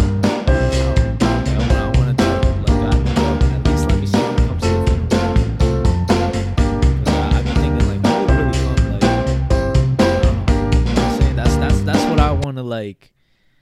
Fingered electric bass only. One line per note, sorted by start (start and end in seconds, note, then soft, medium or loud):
0.00 0.26 G2 medium
0.48 0.57 C2 medium
0.60 0.69 B1 medium
0.72 0.90 C2 medium
0.97 1.15 A1 medium
1.21 1.39 A#1 medium
1.46 1.64 C2 medium
1.70 1.88 G1 medium
1.94 2.12 C3 medium
2.19 2.37 F1 medium
2.43 2.61 F#1 medium
2.67 2.94 G1 loud
2.92 3.10 C2 medium
3.16 3.34 D2 medium
3.41 3.59 C2 medium
3.65 3.83 D2 loud
3.90 4.17 G2 medium
4.38 4.47 A#1 medium
4.51 4.60 E1 medium
4.63 4.81 F1 loud
4.87 5.05 E1 medium
5.11 5.29 F1 medium
5.36 5.54 A1 medium
5.60 5.78 C2 medium
5.85 6.03 F2 medium
6.09 6.27 F1 medium
6.34 6.52 F#1 medium
6.58 6.76 G1 loud
6.83 7.01 C2 medium
7.07 7.25 D2 medium
7.31 7.49 C2 medium
7.56 7.74 D2 loud
7.80 8.07 G2 medium
8.29 8.38 C2 medium
8.41 8.50 B1 medium
8.53 8.71 C2 loud
8.78 8.95 A1 medium
9.02 9.20 A#1 medium
9.26 9.44 C2 medium
9.51 9.69 G1 medium
9.75 9.93 C3 medium
9.99 10.17 F1 medium
10.23 10.41 F#1 medium
10.48 10.73 G1 loud
10.73 11.08 A#1 medium
11.21 11.39 C2 medium
11.46 11.63 D2 medium
11.70 11.97 G2 medium
12.18 12.27 G1 medium
12.31 12.40 E1 medium